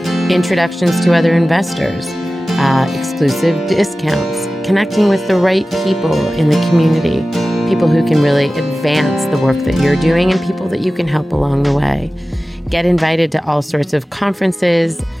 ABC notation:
X:1
M:4/4
L:1/8
Q:1/4=74
K:F
V:1 name="Steel-string acoustic guitar"
[F,A,CFA] [CFA] [F,A,CFA]2 [A,CFA] [CFA] [F,A,CFA] [CFA] | [G,DFB] [DFB] [G,DFB]2 [G,DFB] [DFB] [G,DFB] [B,DFB] | [B,,F,B,DFB] [B,DFB] [B,,F,B,DFB]2 [G,CEc] [G,CEc] [C,E,G,CEc] [G,CEc] | [F,A,CFc]8 |]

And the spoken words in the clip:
introductions to other investors, uh, exclusive discounts, connecting with the right people in the community, people who can really advance the work that you're doing, and people that you can help along the way. Get invited to all sorts of conferences,